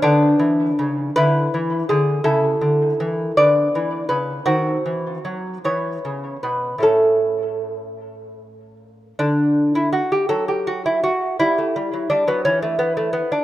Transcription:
<<
  \new Staff \with { instrumentName = "Lute" } { \time 6/8 \key a \major \tempo 4. = 54 d'4. b'4 gis'8 | a'4. d''4 b'8 | fis'4. cis''4 b'8 | a'2~ a'8 r8 |
\key e \dorian d'8. e'16 fis'16 g'16 a'16 g'16 fis'16 e'16 fis'8 | e'4 d'16 b16 cis'16 a16 b16 a16 b16 d'16 | }
  \new Staff \with { instrumentName = "Lute" } { \clef bass \time 6/8 \key a \major << { b4. e'4. | e'4. b4. | bis4. b4. | r2. |
\key e \dorian r2. | r2. | } \\ { d8 e8 cis8 d8 e8 d8 | cis8 d8 e8 d8 e8 cis8 | dis8 e8 fis8 e8 cis8 b,8 | <a, a cis'>2. |
d4. fis4. | g16 a16 g16 fis16 g16 fis16 e4. | } >> }
>>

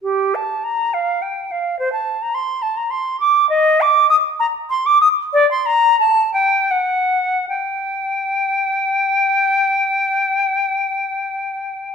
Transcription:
\new Staff \with { instrumentName = "Flute" } { \time 3/4 \key g \minor \tempo 4 = 93 g'8 a''8 bes''8 f''8 g''8 f''8 | c''16 a''8 bes''16 c'''8 a''16 bes''16 c'''8 d'''8 | ees''8 d'''8 ees'''8 bes''8 c'''16 d'''16 ees'''8 | d''16 c'''16 bes''8 a''8 g''8 fis''4 |
g''2.~ | g''2. | }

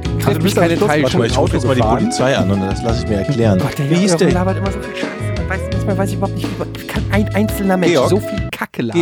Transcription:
<<
  \new Staff \with { instrumentName = "Analog synth lead" } { \time 4/4 \key a \lydian \tempo 4 = 85 r2 cis''8 e''16 fis''16 e''8 gis''16 fis''16 | e''8. cis''8. dis''8 cis''8 b'16 cis''16 dis''8 b'16 cis''16~ | cis''8. r4 r16 e''4. e''8 | }
  \new Staff \with { instrumentName = "Clean electric guitar" } { \time 4/4 \key a \lydian r1 | r2 r8 <e' cis''>16 <dis' b'>16 <b gis'>16 <gis e'>8. | r1 | }
  \new Staff \with { instrumentName = "Tine electric piano" } { \time 4/4 \key a \lydian <b cis' e' gis'>4. r4 <b cis' e' gis'>4 r8 | <dis b fis' gis'>4. r4 <b fis' gis' dis''>4 r8 | <b cis' e' gis'>4. r4 <b cis' e' gis'>4 r8 | }
  \new Staff \with { instrumentName = "Fingered electric bass" } { \clef bass \time 4/4 \key a \lydian a,,4. r16 gis,,4 r8 gis,,16 r16 b,,16 | e,,8 r16 gis,,16 r4 gis,,8 fis,,16 r8 gis,,16 e,,8 | a,,4. r16 gis,,4 r8 gis,,16 r16 b,,16 | }
  \new DrumStaff \with { instrumentName = "Drums" } \drummode { \time 4/4 <hh bd>16 hh16 hh16 hh16 <hh sn>16 hh16 hh16 <hh bd sn>16 <hh bd>16 <hh sn>16 <hh bd>16 hh16 <hh sn>16 hh16 hh16 <hh bd>16 | <hh bd>16 hh16 hh16 hh16 <hh sn>16 hh16 hho16 hh16 <hh bd>16 hh16 <hh bd>16 hh16 <hh sn>16 hh16 <hh bd>16 hh16 | <hh bd>16 hh16 hh16 hh16 <hh sn>16 hh16 hho16 <hh bd sn>16 <hh bd>16 hh16 <hh bd>16 hh16 <hh sn>16 hh16 hho16 <hh bd>16 | }
>>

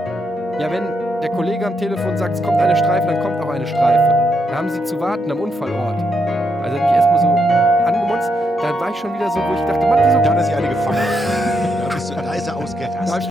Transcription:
<<
  \new Staff \with { instrumentName = "Harp" } { \time 3/4 \key fis \major \tempo 4 = 96 << { <cis'' dis'' fis''>8. b'16 ais'2 | dis''8. eis''16 dis''8. gis''4 eis''16 | dis''8. cis''16 b'2 | cis''8. dis''16 cis''8. gis''4 eis''16 |
fis''8. gis''16 fis''8. cis'''4 ais''16 | g''8. eis''16 dis''8. cis''16 b'8. gis'16 | fis'2. | } \\ { <fis' ais'>4 <cis' fis'>2 | <gis' b'>4 <gis' b'>8. <b' dis''>4~ <b' dis''>16 | <gis' b'>4 <dis' gis'>2 | <eis' gis'>4 <eis' gis'>8. <cis'' eis''>4~ <cis'' eis''>16 |
<ais' cis''>4 <ais' cis''>8. <fis'' ais''>4~ <fis'' ais''>16 | <cis'' dis''>4 <gis' b'>4 <eis' gis'>4 | <ais cis'>2. | } >> }
  \new Staff \with { instrumentName = "Harp" } { \time 3/4 \key fis \major <ais, fis ais cis'>8 ais4 ais8 fis8 cis'8 | gis,8 dis8 b8 dis'8 b8 dis8 | b,8 b4 b8 gis8 dis'8 | gis,8 eis8 b8 cis'8 b8 eis8 |
ais,8 ais8 cis'8 fis'8 cis'8 ais8 | dis,8 <ais cis'>8 gis,8 <gis b>8 cis,8 <gis cis'>8 | fis,8 fis8 ais8 cis'8 ais8 fis8 | }
>>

